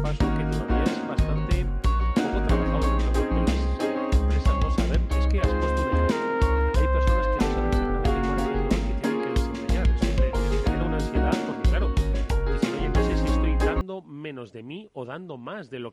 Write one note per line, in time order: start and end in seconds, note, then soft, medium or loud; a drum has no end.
0.00 0.14 G1 medium
0.00 0.20 A#3 medium
0.00 0.20 C#4 medium
0.00 0.23 F4 medium
0.00 0.22 G#4 medium
0.04 muted clean electric guitar stroke soft
0.04 snare soft
0.20 0.60 G#1 loud
0.20 0.66 A#3 medium
0.20 0.66 C#4 medium
0.20 0.67 D#4 medium
0.20 0.42 F#4 medium
0.20 0.67 F#4 loud
0.20 0.38 A#4 medium
0.20 0.37 C#5 medium
0.20 kick loud
0.20 closed hi-hat medium
0.38 muted clean electric guitar stroke soft
0.52 muted clean electric guitar stroke soft
0.52 closed hi-hat medium
0.68 0.83 A#1 loud
0.68 1.91 A#3 medium
0.68 0.76 C4 soft
0.68 1.91 D#4 medium
0.68 1.92 F#4 medium
0.68 0.85 F#4 medium
0.68 0.86 A#4 medium
0.68 0.86 C#5 medium
0.75 1.94 C#4 medium
0.86 snare loud
0.86 closed hi-hat medium
1.02 muted clean electric guitar stroke soft
1.18 1.45 G#1 medium
1.18 1.36 F#4 medium
1.18 1.35 A#4 medium
1.18 1.35 D#5 medium
1.18 kick loud
1.18 closed hi-hat medium
1.36 1.50 F#4 medium
1.36 1.51 A#4 medium
1.36 1.51 C#5 medium
1.51 1.77 F#1 medium
1.51 muted clean electric guitar stroke soft
1.51 kick medium
1.51 closed hi-hat medium
1.68 muted clean electric guitar stroke soft
1.84 2.11 A#1 medium
1.84 2.00 F#4 medium
1.84 2.00 A#4 medium
1.84 1.99 C#5 medium
1.84 kick medium
1.84 closed hi-hat medium
2.00 2.16 F#4 medium
2.00 2.16 A#4 medium
2.00 2.16 C#5 medium
2.16 2.49 A#3 medium
2.16 2.48 C#4 medium
2.16 2.49 D#4 medium
2.16 2.50 F#4 medium
2.16 muted clean electric guitar stroke soft
2.16 snare loud
2.16 closed hi-hat medium
2.33 2.46 G#1 medium
2.33 muted clean electric guitar stroke soft
2.49 2.63 A#1 loud
2.49 3.10 C4 medium
2.49 3.10 C#4 medium
2.49 2.66 D#4 medium
2.49 3.11 D#4 medium
2.49 2.65 G#4 medium
2.49 3.11 G#4 medium
2.49 2.64 C#5 medium
2.49 kick loud
2.49 closed hi-hat medium
2.65 2.79 A1 medium
2.65 2.81 D#4 soft
2.65 2.81 G#4 soft
2.65 2.82 C#5 medium
2.81 3.21 A#1 loud
2.81 3.03 D#4 medium
2.81 2.98 G#4 medium
2.81 2.97 C#5 medium
2.81 closed hi-hat medium
2.98 muted clean electric guitar stroke soft
2.98 snare soft
3.14 3.76 C4 medium
3.14 3.76 C#4 medium
3.14 3.76 D#4 medium
3.14 3.76 G#4 medium
3.14 muted clean electric guitar stroke soft
3.14 closed hi-hat medium
3.30 3.44 A#1 medium
3.30 3.46 D#4 soft
3.30 3.46 G#4 soft
3.30 3.47 C#5 soft
3.47 3.73 C2 medium
3.47 muted clean electric guitar stroke soft
3.47 snare loud
3.47 closed hi-hat medium
3.63 muted clean electric guitar stroke soft
3.79 5.01 C4 medium
3.79 5.02 C#4 medium
3.79 3.96 D#4 medium
3.79 5.02 D#4 medium
3.79 3.95 G#4 medium
3.79 5.02 G#4 medium
3.79 3.95 D#5 medium
3.79 closed hi-hat medium
3.96 4.10 D#4 soft
3.96 4.11 G#4 medium
3.96 4.12 C#5 medium
4.12 4.39 C#2 medium
4.12 kick medium
4.12 closed hi-hat medium
4.29 muted clean electric guitar stroke soft
4.29 snare soft
4.44 4.72 C2 medium
4.44 4.60 D#4 medium
4.44 4.60 G#4 medium
4.44 4.59 C#5 medium
4.44 kick medium
4.44 snare soft
4.44 closed hi-hat medium
4.61 4.76 D#4 soft
4.61 4.76 G#4 medium
4.61 4.76 C#5 medium
4.61 kick medium
4.77 5.04 A#1 medium
4.77 muted clean electric guitar stroke soft
4.77 snare loud
4.77 closed hi-hat medium
4.94 muted clean electric guitar stroke soft
4.94 kick medium
5.10 5.37 C2 medium
5.10 5.32 D#4 medium
5.10 5.26 G#4 medium
5.10 5.25 C#5 medium
5.10 closed hi-hat medium
5.26 muted clean electric guitar stroke soft
5.37 5.48 C#5 medium
5.42 5.83 C#2 loud
5.42 5.89 C4 medium
5.42 5.64 D#4 medium
5.42 5.89 D#4 medium
5.42 5.59 F4 medium
5.42 5.89 F4 medium
5.42 5.89 G#4 medium
5.42 5.58 C5 medium
5.42 kick loud
5.42 closed hi-hat medium
5.47 6.13 C5 loud
5.59 muted clean electric guitar stroke soft
5.59 snare soft
5.77 closed hi-hat medium
5.90 6.06 D#2 medium
5.90 7.13 C4 medium
5.90 7.14 D#4 medium
5.90 6.06 D#4 soft
5.90 7.14 F4 medium
5.90 6.07 F4 soft
5.90 7.14 G#4 medium
5.90 6.07 C5 medium
6.08 6.77 A#4 medium
6.08 muted clean electric guitar stroke soft
6.08 snare loud
6.08 closed hi-hat medium
6.24 muted clean electric guitar stroke soft
6.40 6.68 C#2 medium
6.40 6.56 D#4 medium
6.40 6.56 F4 medium
6.40 6.56 C#5 medium
6.40 kick medium
6.40 closed hi-hat medium
6.56 6.72 D#4 soft
6.56 6.72 F4 medium
6.56 6.73 C5 medium
6.73 7.09 C2 medium
6.73 7.42 C5 medium
6.73 muted clean electric guitar stroke soft
6.73 kick medium
6.73 closed hi-hat medium
6.90 muted clean electric guitar stroke soft
7.06 7.33 G#1 medium
7.06 7.23 D#4 medium
7.06 7.22 F4 medium
7.06 7.21 C5 medium
7.06 kick medium
7.06 closed hi-hat medium
7.23 7.39 D#4 medium
7.23 7.40 F4 medium
7.23 7.40 C5 medium
7.38 7.53 G1 loud
7.38 8.00 B3 medium
7.38 8.00 D4 medium
7.38 8.05 G4 medium
7.38 8.01 A4 medium
7.38 8.00 F#5 medium
7.38 muted clean electric guitar stroke soft
7.38 snare loud
7.38 closed hi-hat medium
7.56 7.69 A1 medium
7.72 7.86 E1 medium
7.72 7.94 B3 medium
7.72 7.88 F#4 medium
7.72 7.88 A4 medium
7.72 kick medium
7.72 closed hi-hat medium
7.88 8.02 F1 medium
7.88 muted clean electric guitar stroke soft
8.04 8.44 F#1 medium
8.04 8.35 A#3 medium
8.04 8.26 A#3 medium
8.04 8.35 C#4 medium
8.04 8.21 F4 medium
8.04 8.67 F#4 medium
8.04 8.35 G#4 medium
8.04 8.20 G#4 medium
8.04 8.35 F5 medium
8.04 kick loud
8.04 closed hi-hat medium
8.21 muted clean electric guitar stroke soft
8.21 snare soft
8.37 8.98 A#3 medium
8.37 8.98 C#4 medium
8.37 8.44 G4 medium
8.37 8.99 F5 medium
8.37 muted clean electric guitar stroke soft
8.37 closed hi-hat medium
8.45 9.02 G#4 medium
8.54 8.67 F#1 medium
8.54 8.69 A#3 soft
8.54 8.69 F4 soft
8.54 8.70 G#4 medium
8.70 8.97 G#1 medium
8.70 muted clean electric guitar stroke soft
8.70 snare loud
8.70 closed hi-hat medium
8.87 muted clean electric guitar stroke soft
9.03 10.25 A#3 medium
9.03 9.20 A#3 medium
9.03 10.25 C#4 medium
9.03 10.25 F4 medium
9.03 9.19 F4 medium
9.03 10.02 G#4 medium
9.03 9.19 A#4 medium
9.03 closed hi-hat medium
9.20 9.35 A#3 soft
9.20 9.36 F4 medium
9.20 9.36 G#4 medium
9.36 muted clean electric guitar stroke soft
9.36 kick medium
9.36 closed hi-hat medium
9.53 muted clean electric guitar stroke soft
9.53 snare soft
9.68 9.95 A#1 medium
9.68 9.85 A#3 medium
9.68 9.84 F4 medium
9.68 9.84 G#4 medium
9.68 kick medium
9.68 snare soft
9.68 closed hi-hat medium
9.85 10.00 A#3 medium
9.85 10.01 F4 medium
9.85 10.01 G#4 medium
9.85 kick medium
10.01 10.27 G#1 medium
10.01 10.16 C#5 medium
10.01 muted clean electric guitar stroke soft
10.01 snare loud
10.01 closed hi-hat medium
10.18 10.33 C5 medium
10.18 muted clean electric guitar stroke soft
10.18 kick medium
10.33 10.60 G1 medium
10.33 10.55 A#3 medium
10.33 10.50 F4 medium
10.33 10.49 G#4 medium
10.33 10.49 A#4 medium
10.33 open hi-hat medium
10.50 10.81 G#4 medium
10.50 muted clean electric guitar stroke soft
10.50 snare soft
10.65 11.06 G#1 loud
10.65 11.12 A#3 medium
10.65 10.87 C#4 medium
10.65 11.12 C#4 medium
10.65 11.12 D#4 medium
10.65 10.83 F#4 medium
10.65 11.12 F#4 medium
10.65 10.81 A#4 medium
10.65 kick loud
10.65 closed hi-hat medium
10.83 muted clean electric guitar stroke soft
10.99 muted clean electric guitar stroke soft
10.99 closed hi-hat medium
11.15 11.28 C2 medium
11.15 12.37 A#3 medium
11.15 12.37 C#4 medium
11.15 11.31 C#4 soft
11.15 12.37 D#4 medium
11.15 11.32 F#4 soft
11.15 11.97 F#4 medium
11.15 11.32 A#4 medium
11.32 snare loud
11.32 closed hi-hat medium
11.48 muted clean electric guitar stroke soft
11.64 11.90 A#1 medium
11.64 11.81 C#4 medium
11.64 11.80 F#4 medium
11.64 11.80 C5 medium
11.64 kick loud
11.64 closed hi-hat medium
11.81 11.96 C#4 medium
11.81 11.96 F#4 medium
11.81 11.97 A#4 medium
11.97 12.23 G#1 loud
11.97 12.18 C#4 medium
11.97 12.13 F#4 medium
11.97 12.12 A#4 medium
11.97 kick medium
11.97 closed hi-hat medium
12.13 12.29 C#5 medium
12.13 muted clean electric guitar stroke soft
12.13 snare soft
12.29 12.56 F#1 medium
12.29 12.45 A#4 medium
12.29 muted clean electric guitar stroke soft
12.29 kick medium
12.29 closed hi-hat medium
12.46 12.61 C#4 medium
12.46 12.61 F#4 medium
12.46 12.62 G#4 medium
12.46 12.62 A#4 medium
12.62 12.78 F4 medium
12.62 muted clean electric guitar stroke soft
12.62 snare loud
12.62 closed hi-hat medium
12.78 12.92 F1 medium
12.78 13.10 F#4 medium
12.78 muted clean electric guitar stroke soft
12.94 13.08 A#1 loud
12.94 13.56 C4 medium
12.94 13.56 C#4 medium
12.94 13.16 D#4 medium
12.94 13.56 D#4 medium
12.94 13.11 G#4 medium
12.94 13.56 G#4 medium
12.94 13.10 C#5 medium
12.94 kick medium
12.94 open hi-hat medium
13.11 13.25 A1 medium
13.11 muted clean electric guitar stroke soft
13.27 13.67 A#1 medium
13.27 13.48 D#4 medium
13.27 13.44 G#4 medium
13.27 13.42 C#5 medium
13.27 closed hi-hat medium
13.44 muted clean electric guitar stroke soft
13.60 13.81 C4 medium
13.60 13.81 C#4 medium
13.60 13.81 D#4 medium
13.60 13.81 G#4 medium
13.60 muted clean electric guitar stroke soft
13.60 closed hi-hat medium
13.76 13.81 A#1 medium
13.76 13.81 D#4 soft
13.76 13.81 G#4 soft
13.76 13.81 C#5 medium